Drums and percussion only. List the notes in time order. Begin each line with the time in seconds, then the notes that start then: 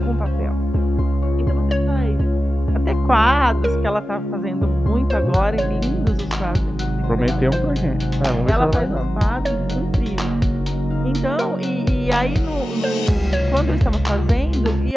5.34 kick, closed hi-hat
5.58 closed hi-hat
5.82 closed hi-hat
6.07 kick, closed hi-hat
6.19 closed hi-hat
6.31 clap, closed hi-hat
6.55 kick, closed hi-hat
6.79 closed hi-hat
7.28 closed hi-hat
7.52 closed hi-hat
7.76 closed hi-hat
8.00 closed hi-hat
8.12 closed hi-hat
8.25 clap, closed hi-hat
8.49 kick, closed hi-hat
8.73 kick, closed hi-hat
9.21 kick, closed hi-hat
9.46 closed hi-hat
9.70 closed hi-hat
9.94 kick, closed hi-hat
10.06 closed hi-hat
10.18 clap, closed hi-hat
10.42 kick, closed hi-hat
10.66 closed hi-hat
11.15 closed hi-hat
11.39 closed hi-hat
11.63 closed hi-hat
11.87 kick, closed hi-hat
12.12 clap, closed hi-hat
12.36 kick, closed hi-hat
13.08 kick, closed hi-hat, crash
13.33 closed hi-hat
13.57 closed hi-hat
13.81 kick, closed hi-hat
13.93 closed hi-hat
14.05 clap, closed hi-hat
14.29 kick, closed hi-hat
14.53 closed hi-hat
14.66 cross-stick